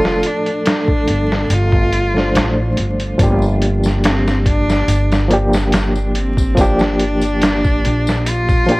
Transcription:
Already playing: upright bass F1, reed electric piano F3 A3 D4 A4, cello F4
0.05 snare
0.23 cello D4, closed hi-hat
0.46 closed hi-hat
0.66 cello D4, snare, closed hi-hat
0.88 kick
1.08 upright bass G1, closed hi-hat
1.32 snare
1.50 upright bass G1, cello F4, closed hi-hat
1.73 kick
1.93 closed hi-hat
2.14 reed electric piano F3 A3 D4, snare
2.19 reed electric piano C5
2.35 upright bass A1, snare, closed hi-hat
2.77 upright bass G1, closed hi-hat
3.00 closed hi-hat
3.18 upright bass G1, reed electric piano F3 A#3 D4, kick, closed hi-hat, tambourine
3.23 reed electric piano G4
3.42 tambourine
3.62 closed hi-hat
3.83 snare, tambourine
4.04 cello C4, snare, closed hi-hat, tambourine
4.28 snare, tambourine
4.46 cello D4, kick, closed hi-hat
4.70 snare, tambourine
4.88 upright bass G1, closed hi-hat, tambourine
5.12 snare, tambourine
5.28 reed electric piano F3 A#3 D4, closed hi-hat
5.33 reed electric piano G4
5.53 snare, tambourine
5.72 snare, closed hi-hat, tambourine
5.96 tambourine
6.15 cello C4, closed hi-hat
6.37 kick, tambourine
6.55 reed electric piano F3 A#3 D4, kick, closed hi-hat, tambourine
6.59 cello D4, reed electric piano G4
6.79 snare, tambourine
6.99 closed hi-hat
7.21 closed hi-hat, tambourine
7.41 snare, closed hi-hat, tambourine
7.64 kick, tambourine
7.84 upright bass A#1, closed hi-hat
8.07 snare, tambourine
8.26 cello F4, closed hi-hat, tambourine
8.49 kick, tambourine
8.66 reed electric piano F3 A#3 D4, closed hi-hat
8.71 reed electric piano G4

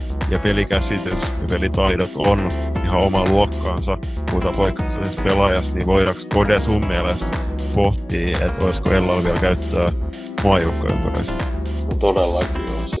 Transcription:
Already playing: synth stab E3 F#3 B3 D#4, ambient pad E3 B3 F#4 D#5
0.10 analog synth bass C#2, closed hi-hat, cabasa
0.22 kick, clap, closed hi-hat, cabasa
0.35 clean electric guitar E3 C#4
0.47 analog synth bass G#1, open hi-hat, cabasa
0.60 closed hi-hat, cabasa
0.72 analog synth bass D2, synth stab F3 G3 C4 E4, ambient pad F3 C4 G4 E5, clean electric guitar D4 F4, kick, closed hi-hat, cabasa
0.86 closed hi-hat
0.98 open hi-hat, cabasa
1.10 analog synth bass D1, synth stab F3 G3 C4 E4, clean electric guitar F3 D4, closed hi-hat, cabasa
1.23 kick, clap, closed hi-hat, cabasa
1.37 analog synth bass D2, closed hi-hat
1.49 open hi-hat, cabasa
1.62 closed hi-hat, cabasa
1.74 kick, closed hi-hat, cabasa
1.88 analog synth bass D2
2.00 open hi-hat, cabasa
2.13 closed hi-hat, cabasa
2.24 synth stab F3 G3 C4 E4, kick, clap, closed hi-hat, cabasa
2.38 clean electric guitar A3 C4
2.50 analog synth bass D2, open hi-hat, cabasa
2.64 closed hi-hat, cabasa
2.75 synth stab F3 G3 C4 E4, clean electric guitar F4 A4, kick, closed hi-hat, cabasa
2.89 closed hi-hat
3.01 open hi-hat, cabasa
3.14 analog synth bass D1, synth stab F3 G3 C4 E4, clean electric guitar D4 F4, closed hi-hat, cabasa
3.27 kick, clap, closed hi-hat, cabasa
3.40 analog synth bass D2, closed hi-hat
3.52 open hi-hat, cabasa
3.66 closed hi-hat, cabasa
3.77 kick, closed hi-hat, cabasa
4.03 kick, open hi-hat, cabasa
4.16 analog synth bass D2, closed hi-hat, cabasa
4.28 synth stab F3 G3 C4 E4, kick, clap, closed hi-hat, cabasa
4.42 clean electric guitar C4 E4
4.54 analog synth bass A1, open hi-hat, cabasa
4.67 closed hi-hat, cabasa
4.79 analog synth bass C#2, synth stab E3 F#3 B3 D#4, ambient pad E3 B3 F#4 D#5, clean electric guitar B3 D#4, kick, closed hi-hat, cabasa
4.93 closed hi-hat
5.05 open hi-hat, cabasa
5.17 analog synth bass G#1, synth stab E3 F#3 B3 D#4, clean electric guitar G#3 B3, cabasa
5.30 kick, clap, closed hi-hat, cabasa
5.43 analog synth bass C#2, closed hi-hat
5.55 open hi-hat, cabasa
5.69 closed hi-hat, cabasa
5.81 kick, closed hi-hat, cabasa
5.94 analog synth bass C#2
6.06 open hi-hat, cabasa
6.20 closed hi-hat, cabasa
6.31 synth stab E3 F#3 B3 D#4, kick, clap, closed hi-hat, cabasa
6.45 clean electric guitar C#3 A#3
6.57 analog synth bass C#2, open hi-hat, cabasa
6.71 closed hi-hat, cabasa
6.82 synth stab E3 F#3 B3 D#4, clean electric guitar C#4 E4, ambient pad C#5, kick, closed hi-hat, cabasa
6.96 clap, closed hi-hat
7.08 open hi-hat, cabasa
7.20 analog synth bass G#1, synth stab E3 F#3 B3 D#4, clean electric guitar E3 C#4, closed hi-hat, cabasa
7.33 kick, clap, closed hi-hat, cabasa
7.47 analog synth bass C#2, closed hi-hat
7.59 open hi-hat, cabasa
7.72 closed hi-hat, cabasa
7.84 kick, closed hi-hat, cabasa
7.98 closed hi-hat
8.10 kick, open hi-hat, cabasa
8.23 analog synth bass C#2, closed hi-hat, cabasa
8.35 kick, clap, closed hi-hat, cabasa
8.48 clean electric guitar C#3 A#3, closed hi-hat
8.60 analog synth bass E2, open hi-hat, cabasa
8.74 analog synth bass G#1, closed hi-hat, cabasa
8.85 analog synth bass D2, synth stab F3 G3 C4 E4, ambient pad F3 C4 G4 E5, clean electric guitar D4 F4, kick, closed hi-hat, crash, cabasa
8.99 closed hi-hat
9.11 open hi-hat, cabasa
9.24 analog synth bass D1, synth stab F3 G3 C4 E4, clean electric guitar F3 D4, closed hi-hat, cabasa
9.37 kick, clap, closed hi-hat, cabasa
9.50 analog synth bass D2, closed hi-hat
9.62 open hi-hat, cabasa
9.76 closed hi-hat, cabasa
9.88 kick, closed hi-hat, cabasa
10.01 analog synth bass D2
10.13 open hi-hat, cabasa
10.27 closed hi-hat, cabasa
10.38 synth stab F3 G3 C4 E4, kick, clap, closed hi-hat, cabasa
10.52 clean electric guitar A3 C4
10.64 analog synth bass D2, open hi-hat, cabasa
10.77 closed hi-hat, cabasa
10.89 synth stab F3 G3 C4 E4, clean electric guitar F4 A4, kick, closed hi-hat, cabasa
11.03 closed hi-hat
11.15 open hi-hat, cabasa
11.27 analog synth bass D1, synth stab F3 G3 C4 E4, clean electric guitar D4 F4, closed hi-hat, cabasa
11.40 kick, clap, closed hi-hat, cabasa
11.54 analog synth bass D2, closed hi-hat
11.66 open hi-hat, cabasa
11.79 closed hi-hat, cabasa
11.91 kick, closed hi-hat, cabasa
12.16 kick, open hi-hat, cabasa
12.30 analog synth bass D2, closed hi-hat, cabasa
12.41 synth stab F3 G3 C4 E4, kick, clap, closed hi-hat, cabasa
12.55 clean electric guitar C4 E4
12.67 analog synth bass A1, open hi-hat, cabasa
12.81 closed hi-hat, cabasa
12.92 analog synth bass C#2, synth stab E3 F#3 B3 D#4, ambient pad E3 B3 F#4, clean electric guitar D#4 F#4, kick, closed hi-hat, cabasa

